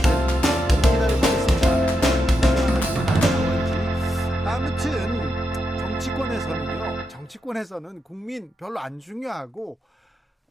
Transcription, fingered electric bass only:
0.04 0.38 C2 loud
0.43 0.65 E2 loud
0.70 0.82 D2 medium
0.84 1.18 C2 loud
1.23 1.57 F#1 medium
1.63 1.97 F1 loud
2.02 2.24 C2 loud
2.28 2.41 A#1 medium
2.43 2.77 C2 loud
2.83 3.16 F#1 medium
3.22 7.01 F1 loud

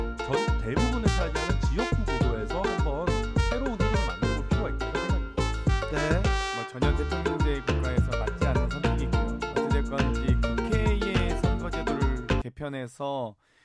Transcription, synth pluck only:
0.00 0.12 A#3 medium
0.00 0.12 D4 medium
0.00 0.12 F4 medium
0.00 0.12 A#4 loud
0.34 0.73 A#3 medium
0.34 0.73 D4 medium
0.34 0.73 F4 medium
0.34 0.73 A#4 medium
0.76 1.03 A#3 medium
0.76 1.03 D4 medium
0.76 1.03 F4 medium
0.76 1.03 A#4 medium
2.21 2.43 A#3 medium
2.21 2.43 D4 medium
2.21 2.43 G4 medium
2.21 2.43 A4 loud
2.64 3.04 A#3 medium
2.64 3.04 D4 medium
2.64 3.04 G4 medium
2.64 3.04 A4 medium
3.07 3.34 A#3 medium
3.07 3.34 D4 medium
3.07 3.34 G4 medium
3.07 3.34 A4 medium
4.22 4.44 A#3 medium
4.22 4.44 D4 medium
4.22 4.44 G4 medium
4.22 4.45 A4 medium
4.51 4.73 C#4 loud
4.51 4.73 E4 medium
4.51 4.73 G4 medium
4.51 4.73 A4 loud
4.95 5.34 C#4 medium
4.95 5.35 E4 medium
4.95 5.35 G4 medium
4.95 5.35 A4 medium
5.37 5.64 C#4 medium
5.37 5.64 E4 medium
5.37 5.65 G4 medium
5.37 5.65 A4 medium
6.82 7.04 D4 loud
6.82 7.04 E4 medium
6.82 7.04 F4 medium
6.82 7.04 A4 loud
7.26 7.65 D4 medium
7.26 7.65 E4 medium
7.26 7.65 F4 medium
7.26 7.66 A4 medium
7.68 7.95 D4 medium
7.68 7.95 E4 medium
7.68 7.95 F4 medium
7.68 7.96 A4 medium
8.84 9.11 A#3 medium
8.84 9.11 D4 medium
8.84 9.11 F4 medium
8.84 9.11 A#4 loud
9.13 9.35 A#3 medium
9.13 9.35 D4 medium
9.13 9.35 F4 medium
9.13 9.35 A#4 loud
9.57 9.96 A#3 medium
9.57 9.96 D4 medium
9.57 9.96 F4 medium
9.57 9.96 A#4 medium
9.99 10.26 A#3 medium
9.99 10.26 D4 medium
9.99 10.26 F4 medium
9.99 10.26 A#4 medium
11.15 11.37 A#3 medium
11.15 11.37 D4 medium
11.15 11.37 F4 medium
11.15 11.37 A#4 medium
11.43 11.66 A#3 loud
11.43 11.66 D4 medium
11.43 11.66 G4 medium
11.43 11.66 A4 loud
11.87 12.27 A#3 medium
11.87 12.27 D4 medium
11.87 12.27 G4 medium
11.87 12.27 A4 medium
12.30 12.42 A#3 medium
12.30 12.42 D4 medium
12.30 12.42 G4 medium
12.30 12.42 A4 medium

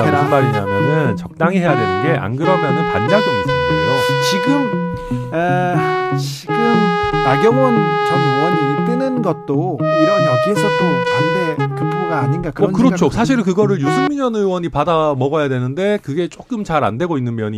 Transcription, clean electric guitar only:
0.05 0.24 D#3 medium
0.42 0.61 C#3 medium
0.80 0.99 D#3 medium
1.05 1.25 F3 medium
1.43 1.62 F#3 medium
1.68 1.88 D#3 medium
2.07 2.26 C#3 medium
2.43 2.63 D#3 medium
2.69 2.89 F3 medium
3.07 3.27 D#3 medium
3.45 3.65 C#3 medium
3.70 3.90 D#3 medium
4.09 4.29 C#3 medium
4.47 4.67 D#3 medium
4.73 4.92 F3 medium
5.11 5.30 B2 medium
5.49 5.68 C#3 medium
5.74 5.93 D#3 medium
6.12 6.32 C#3 medium
6.49 6.69 D#3 medium
6.74 6.94 F3 medium
7.13 7.33 D#3 medium
7.51 7.71 C#3 medium
7.76 7.96 D#3 medium
8.15 8.35 C#3 medium
8.53 8.73 D#3 medium
8.78 8.98 F3 medium
9.17 9.36 D#3 medium
9.54 9.74 C#3 medium
9.80 10.00 D#3 medium
10.19 10.38 C#3 medium
10.56 10.76 D#3 medium
10.81 11.01 F3 medium
11.20 11.40 D#3 medium
11.58 11.77 C#3 medium
11.82 12.02 D#3 medium
12.22 12.41 C#3 medium
12.59 12.79 D#3 medium
12.84 13.04 F3 medium
13.23 13.43 D#3 medium
13.62 13.81 C#3 medium
13.87 14.06 D#3 medium

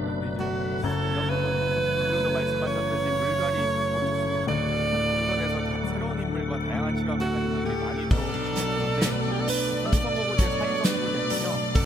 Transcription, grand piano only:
0.00 0.80 F#1 medium
0.00 0.80 F#2 medium
0.00 0.36 F#3 medium
0.00 0.86 A3 medium
0.00 0.86 D4 medium
0.38 0.83 F#3 medium
0.83 4.43 F#1 medium
0.83 4.43 F#2 medium
1.28 3.07 C#3 medium
1.75 2.65 E3 medium
2.20 3.55 A3 medium
2.66 4.44 E3 medium
3.11 4.00 C#3 medium
3.57 4.45 A3 medium
4.02 4.46 C#3 medium
4.47 8.07 D1 medium
4.47 8.07 D2 medium
4.93 6.71 A2 medium
5.37 6.27 D3 medium
5.83 7.61 F#3 medium
6.29 8.07 D3 medium
6.74 7.63 A2 soft
7.20 8.08 A3 medium
7.65 8.10 A2 medium
8.11 11.71 B1 medium
8.11 11.71 B2 medium
8.56 10.34 F#3 medium
9.01 9.92 A3 medium
9.47 10.83 D4 medium
9.93 11.71 A3 medium
10.38 11.29 F#3 medium
10.85 11.85 D4 medium
11.30 11.85 F#3 medium
11.75 11.85 F#1 medium
11.75 11.85 F#2 medium

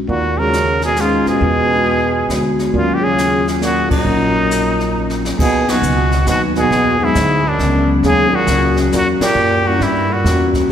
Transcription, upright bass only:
0.09 1.22 D#2 medium
1.26 muted upright bass stroke soft
1.41 2.25 E2 medium
2.29 2.70 D2 medium
2.74 3.87 D#2 medium
3.91 4.04 A#2 medium
4.05 5.34 A#1 medium
5.39 5.81 B1 medium
5.82 6.25 C#2 medium
6.27 6.70 D#2 medium
6.71 7.14 E2 medium
7.15 7.58 D2 medium
7.59 8.02 C#2 medium
8.03 8.46 D#2 medium
8.47 8.90 C#2 medium
8.91 9.19 E2 medium
9.20 muted upright bass stroke soft
9.35 9.78 F#2 medium
9.80 10.23 G2 medium
10.24 10.67 E2 medium

